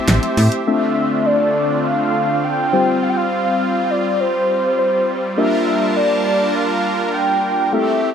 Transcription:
Already playing: A3 C4 E4 G4 C5 E5 A5
0.08 A1 E5, snare, closed hi-hat
0.23 closed hi-hat
0.37 A2, open hi-hat
0.52 closed hi-hat
0.67 D3 A3 C4 D4 F4 A4 E5
1.26 D5
1.85 F5
2.44 G5
2.73 G3 C4 F4 G4 C5
3.03 F5
3.09 G5
3.16 F5
3.90 D5
4.20 C5
4.79 C5
5.37 A#3 D4 F4 G4 A#4 E5 A5
5.96 D5
6.55 F5
7.14 G5
7.72 A3 C4 E4 G4 A4 E5

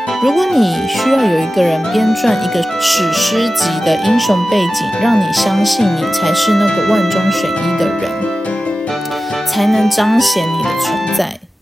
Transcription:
0.07 G3 B3 D4 G4 A4 E5 G5 B5
0.28 D4 G4 A4 G5
0.50 B3 D4 G4 A4 F#5
0.73 D4 G4 A4 G5
0.94 G3 B3 D4 G4 A4
0.98 A4 C5 E5
1.17 D4 G4 A4 E5 F#5 A5
1.40 B3 D4 G4 A4 G5
1.61 D4 G4 A4
1.84 B2 F#3 A3 D4 F#4 B4 F#5
2.06 A3 D4 F#4 B4
2.26 B2 F#3 A3 D4 F#4 B4
2.50 A3 D4 F#4 B4
2.71 A3 D4 F#4 B4 E5
2.95 A3 D4 F#4 B4
3.16 B2 F#3 A3 D4 F#4 B4 D5
3.38 A3 D4 F#4 B4 E5
3.60 B2 F#3 A3 D4 F#4 A4 B4 D5 F#5
3.81 A3 D4 F#4 B4 G5
4.04 B2 F#3 A3 D4 F#4 B4 A5
4.25 A3 D4 F#4 B4 B5
4.48 A3 D4 F#4 B4
4.70 A3 D4 F#4 B4 A5
4.92 B2 F#3 A3 D4 F#4 B4
5.14 A3 D4 F#4 B4
5.35 C3 E3 G3 D4 E4 C5 E5 G5
5.57 G3 D4 E4 C5
5.80 C3 E3 G3 D4 E4 C5 F#5
6.01 G3 D4 E4 C5 E5
6.22 G3 D4 E4 C5
6.44 G3 D4 E4 C5
6.67 C3 E3 G3 D4 E4 C5
6.89 G3 D4 E4 C5
7.10 C3 E3 G3 D4 E4 C5
7.34 G3 D4 E4 C5
7.56 C3 E3 G3 D4 E4 C5
7.78 G3 D4 E4 C5
7.99 G3 D4 E4 C5
8.21 G3 D4 E4 C5
8.45 C3 E3 G3 D4 E4 C5
8.65 G3 D4 E4 C5
8.87 D3 A3 D4 F#4 A4 D5 F#5
9.09 D4 F#4 A4 D5 F#5
9.30 D3 A3 D4 F#4 A4 D5 F#5
9.53 D4 F#4 A4 G5
9.74 G3 D4 G4 B4
9.97 D4 G4 B4 A5
10.18 G3 D4 G4 B4 B5
10.41 D4 G4 B4
10.62 C3 E3 G3 C4 E4 C5 F5 A5 C6
10.85 G3 C4 E4 C5 E5 F#5 A5
11.07 C3 E3 G3 C4 E4 C5

